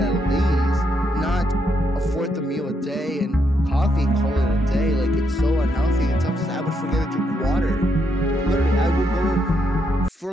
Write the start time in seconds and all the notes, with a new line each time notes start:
Already playing: F#1 F#3 C#4 G#4 A4
0.00 G#3
0.13 F#3
0.26 F#1 E3
0.39 C#2
0.51 E3
0.77 A1 F#3
1.03 G#3
1.16 A3
1.28 F#1 C#4
1.41 A3
1.54 G#3
1.67 F#1 F#3
1.80 E3
2.05 A1 E3
2.31 F#3
2.57 G#3
2.69 A3
2.82 C#4
2.95 A3
3.08 C#3 B3
3.21 G#3
3.28 G#3
3.33 C#2 E3
3.44 E4
3.59 E3
3.72 C#2
3.85 G#3
4.10 B3
4.23 C#4
4.36 C#2 E4
4.49 G#1 C#4
4.62 B3
4.74 G#3
4.87 B1 E3
5.13 B2 E3
5.31 F#3
5.39 B1 F#3
5.52 C#4
5.64 A3
5.77 B1 B3
5.90 C#4
6.03 B3
6.15 E2 A3
6.28 F#3
6.41 E3
6.67 E3
6.92 A1 F#3
7.18 G#3
7.31 A3
7.35 G#4
7.44 F#1 C#4
7.57 A3
7.69 G#3
7.82 F#1 F#3
7.88 A4
7.95 E3
8.21 E3
8.46 F#1 F#3
8.59 C#2
8.72 G#3
8.85 A3
8.98 A1 C#4
9.10 A3
9.23 G#3
9.36 F#3
9.49 F#1 E3
9.75 E3
9.87 F#1
10.00 F#3